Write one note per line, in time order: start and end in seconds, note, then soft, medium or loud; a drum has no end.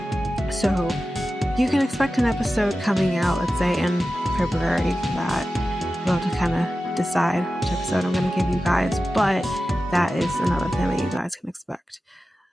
0.00 1.39 C#3 medium
0.00 0.25 F#3 medium
0.00 3.44 F#3 medium
0.00 0.25 G#3 medium
0.00 1.39 G#3 medium
0.00 0.25 C#4 medium
0.00 7.58 F#4 medium
0.00 0.25 G#4 medium
0.00 0.40 G#5 loud
0.12 0.22 F#1 loud
0.12 kick loud
0.12 closed hi-hat medium
0.25 0.35 F#1 loud
0.25 closed hi-hat medium
0.38 0.48 F#1 loud
0.38 0.55 F#3 medium
0.38 0.55 G#3 medium
0.38 0.55 C#4 medium
0.38 0.55 F#4 medium
0.38 0.65 E5 loud
0.38 kick medium
0.38 closed hi-hat medium
0.64 0.74 F#2 loud
0.64 0.98 F#3 medium
0.64 0.98 G#3 medium
0.64 0.98 C#4 medium
0.64 0.98 G#4 medium
0.64 1.15 F#5 loud
0.64 kick loud
0.64 closed hi-hat medium
0.77 closed hi-hat medium
0.90 1.00 F#1 loud
0.90 snare loud
0.90 closed hi-hat medium
1.16 1.25 E1 medium
1.16 1.33 F#3 medium
1.16 1.33 G#3 medium
1.16 1.33 C#4 medium
1.16 1.33 G#4 medium
1.16 1.64 F#5 medium
1.16 open hi-hat medium
1.29 closed hi-hat medium
1.41 1.51 F#1 loud
1.41 3.46 D3 medium
1.41 1.59 F#3 medium
1.41 1.59 B3 medium
1.41 7.58 B3 medium
1.41 1.59 D4 medium
1.41 1.59 F#4 medium
1.41 kick loud
1.41 closed hi-hat medium
1.67 1.77 F#2 loud
1.67 1.93 F#3 medium
1.67 1.93 B3 medium
1.67 1.93 D4 medium
1.67 1.93 F#4 medium
1.67 closed hi-hat medium
1.81 closed hi-hat medium
1.93 2.03 F#1 loud
1.93 2.47 F#5 medium
1.93 snare loud
1.93 closed hi-hat medium
2.06 2.32 F#3 medium
2.06 2.32 B3 medium
2.06 2.32 D4 medium
2.06 2.32 F#4 medium
2.19 2.29 F#1 loud
2.19 kick loud
2.19 closed hi-hat medium
2.32 2.42 F#1 loud
2.32 closed hi-hat medium
2.45 2.55 F#1 loud
2.45 2.62 F#3 medium
2.45 2.62 B3 medium
2.45 2.62 D4 medium
2.45 2.62 F#4 medium
2.45 2.72 D5 medium
2.45 kick medium
2.45 closed hi-hat medium
2.71 2.81 F#2 loud
2.71 3.05 F#3 medium
2.71 3.05 B3 medium
2.71 3.05 D4 medium
2.71 3.05 F#4 medium
2.71 3.24 E5 loud
2.71 closed hi-hat medium
2.84 closed hi-hat medium
2.97 3.07 F#1 loud
2.97 snare loud
2.97 closed hi-hat medium
3.22 3.32 F#1 medium
3.22 3.40 F#3 medium
3.22 3.40 B3 medium
3.22 3.40 D4 medium
3.22 3.40 F#4 medium
3.22 3.74 B5 loud
3.22 kick loud
3.22 open hi-hat medium
3.36 closed hi-hat medium
3.48 3.58 E1 loud
3.48 7.58 E3 medium
3.48 3.66 G#3 medium
3.48 7.58 G#3 medium
3.48 3.66 B3 medium
3.48 3.66 E4 medium
3.48 3.66 F#4 medium
3.48 kick loud
3.48 closed hi-hat medium
3.74 3.84 E2 loud
3.74 4.00 G#3 medium
3.74 4.00 B3 medium
3.74 4.00 E4 medium
3.74 4.00 F#4 medium
3.74 closed hi-hat medium
3.87 closed hi-hat medium
4.00 4.10 E1 loud
4.00 4.54 B5 loud
4.00 snare loud
4.00 closed hi-hat medium
4.13 4.39 G#3 medium
4.13 4.39 B3 medium
4.13 4.39 E4 medium
4.13 4.39 G#4 medium
4.26 4.35 E1 loud
4.26 kick loud
4.26 closed hi-hat medium
4.39 4.49 E1 loud
4.39 closed hi-hat medium
4.52 4.62 E1 loud
4.52 4.69 G#3 medium
4.52 4.69 B3 medium
4.52 4.69 E4 medium
4.52 4.69 F#4 medium
4.52 4.79 F#5 loud
4.52 kick medium
4.52 closed hi-hat medium
4.78 4.87 E2 medium
4.78 5.12 G#3 medium
4.78 5.12 B3 medium
4.78 5.12 E4 medium
4.78 5.12 F#4 medium
4.78 5.29 G#5 loud
4.78 kick loud
4.78 closed hi-hat medium
4.91 closed hi-hat medium
5.03 5.13 E1 loud
5.03 snare loud
5.03 closed hi-hat medium
5.29 5.39 F#1 medium
5.29 5.47 G#3 medium
5.29 5.47 B3 medium
5.29 5.47 E4 medium
5.29 5.47 F#4 medium
5.29 6.03 G#5 loud
5.29 open hi-hat medium
5.42 closed hi-hat medium
5.55 5.65 E1 loud
5.55 5.73 G#3 medium
5.55 5.73 B3 medium
5.55 5.73 E4 medium
5.55 5.73 F#4 medium
5.55 kick loud
5.55 closed hi-hat medium
5.81 5.91 E2 loud
5.81 6.07 G#3 medium
5.81 6.07 B3 medium
5.81 6.07 E4 medium
5.81 6.07 F#4 medium
5.81 closed hi-hat medium
5.94 closed hi-hat medium
6.07 6.17 E1 loud
6.07 6.35 G#5 loud
6.07 snare loud
6.07 closed hi-hat medium
6.20 6.46 G#3 medium
6.20 6.46 B3 medium
6.20 6.46 E4 medium
6.20 6.46 G#4 medium
6.33 6.42 E1 loud
6.33 7.35 F#5 medium
6.33 kick loud
6.33 closed hi-hat medium
6.46 6.56 E1 medium
6.46 closed hi-hat medium
6.59 6.76 G#3 medium
6.59 6.76 B3 medium
6.59 6.76 E4 medium
6.59 6.76 F#4 medium
6.85 7.19 G#3 medium
6.85 7.19 B3 medium
6.85 7.19 E4 medium
6.85 7.19 F#4 medium
7.36 7.54 G#3 medium
7.36 7.54 B3 medium
7.36 7.54 E4 medium
7.36 7.54 F#4 loud
7.36 7.84 G#5 loud
7.62 7.72 F#1 loud
7.62 9.67 C#3 medium
7.62 11.17 F#3 medium
7.62 7.79 G#3 medium
7.62 9.67 G#3 medium
7.62 7.79 C#4 medium
7.62 7.79 F#4 medium
7.62 11.17 F#4 medium
7.62 7.79 G#4 medium
7.62 7.79 C#5 medium
7.62 kick loud
7.62 closed hi-hat medium
7.62 crash loud
7.88 7.98 F#2 medium
7.88 8.14 G#3 medium
7.88 8.14 C#4 medium
7.88 8.14 F#4 medium
7.88 8.14 G#4 medium
7.88 8.14 C#5 medium
7.88 closed hi-hat medium
8.01 closed hi-hat medium
8.14 8.24 F#1 loud
8.14 8.62 G#5 loud
8.14 snare loud
8.14 closed hi-hat medium
8.27 8.53 G#3 medium
8.27 8.53 C#4 medium
8.27 8.53 F#4 medium
8.27 8.53 G#4 medium
8.27 8.53 C#5 medium
8.40 8.49 F#1 loud
8.40 kick loud
8.40 closed hi-hat medium
8.53 8.63 F#1 loud
8.53 closed hi-hat medium
8.66 8.75 F#1 loud
8.66 8.83 G#3 medium
8.66 8.83 C#4 medium
8.66 8.83 F#4 medium
8.66 8.83 G#4 medium
8.66 8.83 C#5 medium
8.66 8.93 E5 medium
8.66 kick medium
8.66 closed hi-hat medium
8.92 9.01 F#2 loud
8.92 9.26 G#3 medium
8.92 9.26 C#4 medium
8.92 9.26 F#4 medium
8.92 9.26 G#4 medium
8.92 9.26 C#5 medium
8.92 9.43 F#5 loud
8.92 kick loud
8.92 closed hi-hat medium
9.05 closed hi-hat medium
9.17 9.27 F#1 loud
9.17 snare loud
9.17 closed hi-hat medium
9.43 9.53 E1 loud
9.43 9.60 G#3 medium
9.43 9.60 C#4 medium
9.43 9.60 F#4 medium
9.43 9.60 G#4 medium
9.43 9.60 C#5 medium
9.43 9.92 B5 loud
9.43 open hi-hat medium
9.56 closed hi-hat medium
9.69 9.79 F#1 loud
9.69 11.17 D3 medium
9.69 9.86 B3 medium
9.69 11.17 B3 medium
9.69 9.86 D4 medium
9.69 9.86 F#4 medium
9.69 9.86 B4 medium
9.69 9.86 D5 medium
9.69 kick loud
9.69 closed hi-hat medium
9.95 10.05 F#2 loud
9.95 10.21 B3 medium
9.95 10.21 D4 medium
9.95 10.21 F#4 medium
9.95 10.21 B4 medium
9.95 10.21 E5 medium
9.95 closed hi-hat medium
10.08 closed hi-hat medium
10.21 10.31 F#1 loud
10.21 10.74 B5 loud
10.21 snare loud
10.21 closed hi-hat medium
10.34 10.59 B3 medium
10.34 10.59 D4 medium
10.34 10.59 F#4 medium
10.34 10.59 B4 medium
10.34 10.59 D5 medium
10.46 10.56 F#1 loud
10.46 kick loud
10.46 closed hi-hat medium
10.59 10.69 F#1 medium
10.59 closed hi-hat medium
10.72 10.82 F#1 loud
10.72 10.90 B3 medium
10.72 10.90 D4 medium
10.72 10.90 F#4 medium
10.72 10.90 B4 medium
10.72 10.90 D5 medium
10.72 11.00 G#5 loud
10.72 kick medium
10.72 closed hi-hat medium
10.98 11.08 F#2 loud
10.98 11.17 B3 medium
10.98 11.17 D4 medium
10.98 11.17 F#4 medium
10.98 11.17 B4 medium
10.98 11.17 D5 medium
10.98 11.17 A5 loud
10.98 closed hi-hat medium
11.11 closed hi-hat medium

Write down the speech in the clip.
So you can expect an episode coming out, let's say in February for that. We'll have to kind of decide which episode I'm going to give you guys, but that is another thing that you guys can expect.